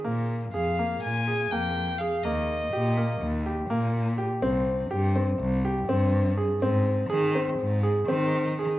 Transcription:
X:1
M:9/8
L:1/8
Q:3/8=82
K:Bbdor
V:1 name="Violin"
z2 f2 a2 g2 f | e4 z4 z | z8 z | z8 z |]
V:2 name="Grand piano"
B,2 A B,2 A B,2 A | B,2 G B,2 G B,2 G | C2 G C2 G C2 A | C2 A C2 A C2 A |]
V:3 name="Cello" clef=bass
B,,2 F,,2 B,,2 F,,3 | E,,2 B,,2 E,,2 B,,3 | C,,2 G,,2 C,,2 G,,3 | A,,2 E,2 A,,2 E,3 |]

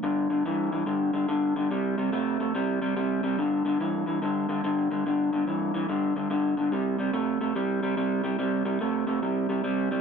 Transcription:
X:1
M:4/4
L:1/8
Q:"Swing" 1/4=144
K:C
V:1 name="Clean electric guitar" clef=bass
[G,,D,] [G,,D,] [G,,E,] [G,,E,] [G,,D,] [G,,D,] [G,,D,] [G,,D,] | [C,G,] [C,G,] [C,A,] [C,A,] [C,G,] [C,G,] [C,G,] [C,G,] | [G,,D,] [G,,D,] [G,,E,] [G,,E,] [G,,D,] [G,,D,] [G,,D,] [G,,D,] | [G,,D,] [G,,D,] [G,,E,] [G,,E,] [G,,D,] [G,,D,] [G,,D,] [G,,D,] |
[C,G,] [C,G,] [C,A,] [C,A,] [C,G,] [C,G,] [C,G,] [C,G,] | [C,G,] [C,G,] [C,A,] [C,A,] [C,G,] [C,G,] [C,G,] [C,G,] |]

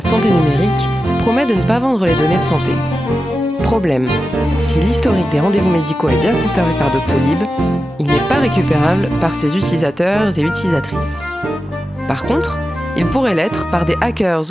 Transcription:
X:1
M:4/4
L:1/16
Q:1/4=118
K:Bb
V:1 name="Bandoneon"
z16 | z16 | z16 | z16 |
z16 | [K:Gm] d2 B4 d2 f2 e2 d2 c2 | B2 d2 c2 d2 e6 z2 |]
V:2 name="String section"
[A,CF]2 [A,CF]6 [A,CF]2 z2 [A,CF]2 z2 | [B,DF]2 [B,DF]6 [B,_G_A]2 z2 [B,GA]2 z2 | [B,GA]2 [B,GA]6 [A,DF]2 z2 [A,DF]2 z2 | [B,EG]2 [B,EG]6 [A,CF]2 z2 [A,CF]2 z2 |
[B,DF]2 [B,DF]6 [B,DF]2 z2 [B,DF]2 z2 | [K:Gm] z16 | z16 |]
V:3 name="Violin section"
F G2 F G4 F6 z2 | F G2 F2 D2 C B,2 _D4 z2 | F E2 D B,4 A,4 D3 z | B A2 G E4 D2 C4 z2 |
F G2 F D4 D6 z2 | [K:Gm] D2 B,4 D2 F2 E2 D2 C2 | B,2 D2 C2 D2 E6 z2 |]
V:4 name="Nylon-string guitar"
[C,F,A,CF]2 [C,F,A,CF]2 z4 [C,F,A,CF]2 z2 [C,F,A,CF]2 z2 | [D,B,DF]2 [D,B,DF]2 z4 [_G,B,_D_A]2 z2 [G,B,DA]2 z2 | [D,G,B,DA]2 [D,G,B,DA]2 z4 [D,A,DF]2 z2 [D,A,DF]2 z2 | [E,G,B,EG]2 [E,G,B,EG]2 z4 [C,F,A,CF]2 z2 [C,F,A,CF]2 z2 |
[D,B,DF]2 [D,B,DF]2 z4 [D,B,DF]2 z2 [D,B,DF]2 z2 | [K:Gm] [D,G,B,DA]2 z4 [D,G,B,DA]2 z2 [D,G,B,DA]2 z4 | [E,G,EF]2 z4 [E,G,EF]2 z2 [E,G,EF]2 z4 |]
V:5 name="Double bass" clef=bass
F,,2 C,,6 F,,2 z2 C,,2 z2 | B,,,2 F,,,6 _G,,,2 z2 _D,,2 z2 | G,,,2 D,,6 F,,2 z2 F,,2 z2 | E,,2 B,,,6 F,,2 z2 C,,2 z2 |
B,,,2 F,,,6 B,,,2 z2 F,,,2 z2 | [K:Gm] G,,,6 D,,2 z2 G,,,6 | E,,6 B,,,2 z2 E,,6 |]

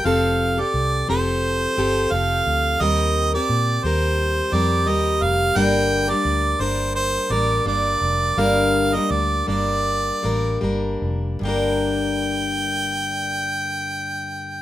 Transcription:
X:1
M:4/4
L:1/16
Q:"Swing 16ths" 1/4=86
K:Gm
V:1 name="Harmonica"
f3 d3 c6 f4 | e3 d3 c4 d2 e2 f2 | g3 d3 c2 c2 d2 d4 | f3 e d2 d6 z4 |
g16 |]
V:2 name="Steel-string acoustic guitar"
[F,CGA]3 [CGA]3 [F,CGA]4 [F,CGA]2 [F,CGA]4 | [E,G,CGB]3 [CGB]3 [G,CGB]4 [G,CGB]2 [G,CGB]4 | [G,,D,G,B,DB]3 [G,B,DB]3 [G,B,DB]4 [G,B,DB]2 [G,B,DB]4 | [G,,D,G,B,DB]3 [G,B,DB]3 [G,B,DB]4 [G,B,DB]2 [G,B,DB]4 |
[G,,D,G,B,DB]16 |]
V:3 name="Fingered electric bass" clef=bass
F,,,4 C,,2 F,,,4 G,,,2 F,,,2 D,,2 | E,,4 B,,2 E,,4 F,,2 E,,2 F,,,2 | G,,,4 D,,2 G,,,4 A,,,2 G,,,2 F,,,2 | G,,,4 D,,2 G,,,4 A,,,2 G,,,2 F,,,2 |
G,,,16 |]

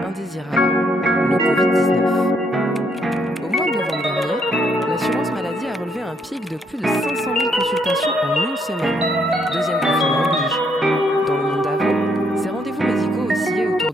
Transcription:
X:1
M:4/4
L:1/16
Q:"Swing" 1/4=121
K:F#mix
V:1 name="Tonewheel organ"
z4 [F,A,CF]4 [F,A,CF]2 [A,EFA]2 [F,A,CF]4- | [F,A,CF]2 z8 z2 F A c e | d c B A =A6 z6 | z6 G2 =A2 ^A2 B2 c2 |
d2 A2 z4 e2 f2 d2 =d2 | c2 d2 B2 =G8- G2 | z8 z2 D2 F2 A2 |]
V:2 name="Hollow-body jazz guitar"
z4 [F,,E,A,C]2 z2 [F,,E,A,C]2 z6 | z4 [C,G,B,E]2 z2 [F,,E,A,C]2 z6 | z4 [B,,F,=A,D]2 z2 [B,,F,A,D]2 z6 | z6 [B,,F,=A,D]2 z8 |
z6 [F,,E,A,C]6 z2 [D,B,C=G]2- | [D,B,C=G]4 z2 [D,B,CG]2 z6 [^G,,F,B,D]2- | [G,,F,B,D]4 z2 [G,,F,B,D]6 z4 |]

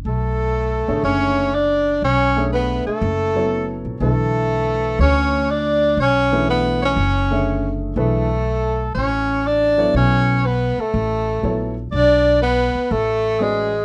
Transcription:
X:1
M:4/4
L:1/8
Q:"Swing" 1/4=121
K:Bdor
V:1 name="Alto saxophone"
A4 c2 d2 | c2 B A4 z | A4 c2 d2 | c2 B c4 z |
A4 c2 d2 | c2 B A4 z | d2 B2 A2 G2 |]
V:2 name="Grand piano"
z3 [D,A,Gce]3 z2 | z [A,DGce]3 z [F,B,EAc]3 | [D,E,A,AB]4- [D,E,A,AB] z3 | z [E,A,DGB]3 z [D,A,Gce]3 |
[E,A,DGB] z6 [F,B,EAc]- | [F,B,EAc]2 z4 [F,B,EAc] z | z6 [G,CFBd] z |]
V:3 name="Tenor saxophone"
A,4 C2 D2 | C2 B, A,4 z | A,4 C2 D2 | C2 B, C4 z |
A,4 C2 D2 | C2 B, A,4 z | D2 B,2 A,2 G,2 |]
V:4 name="Upright bass" clef=bass
B,,,3 A,,, F,,,4 | B,,,3 z F,,,3 ^A,,, | B,,,4 D,,4 | B,,,4 F,,,4 |
B,,,4 A,,,4 | B,,,3 z A,,,2 ^A,,,2 | B,,,3 z A,,,4 |]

